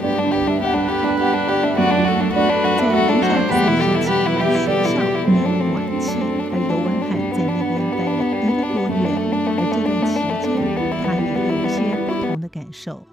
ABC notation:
X:1
M:3/4
L:1/16
Q:1/4=103
K:Dmix
V:1 name="Viola"
z4 B8 | d2 A2 B4 A2 c2 | B2 A2 B2 G2 A2 G2 | A8- A2 z2 |
z12 | z12 | z12 |]
V:2 name="Felt piano"
d3 e f3 g f2 d e | f4 d3 e e4 | f6 e2 d4 | c8- c2 z2 |
z12 | z12 | z12 |]
V:3 name="Felt piano"
(3G,,2 D,2 G,2 (3D2 B2 D2 (3G,2 D,2 G,2 | (3F,,2 F,2 A,2 (3D2 A2 D2 (3A,2 F,2 A,2 | (3E,,2 B,,2 G,2 (3B,2 B2 B,2 (3G,2 B,,2 G,2 | (3F,,2 F,2 A,2 (3D2 A2 D2 (3A,2 F,2 A,2 |
(3G,,2 D2 B,2- (3B,2 G2 D2 (3B,2 D2 G2 | (3F,,2 D2 A,2 (3D2 A2 D2 (3A,2 D2 A2 | (3E,,2 E2 B,2 (3E2 G2 E2 (3B,2 E2 G2 |]
V:4 name="Violin"
G D G D G D G D G D G D | F D F D F D F D F D F D | G E G E G E G E G E G E | C D C D C D C D C D C D |
G, B, D B, G, B, D B, G, B, D B, | A, D A, D A, D A, D A, D A, D | G, B, E B, G, B, E B, G, B, E B, |]
V:5 name="Cello" clef=bass
B, G, B, G, B, G, B, G, B, G, B, G, | A, F, A, F, A, F, A, F, A, F, A, F, | G, E, G, E, G, E, G, E, G, E, G, E, | A, F, A, F, A, F, A, F, A, F, A, F, |
B,12 | A,12 | G,12 |]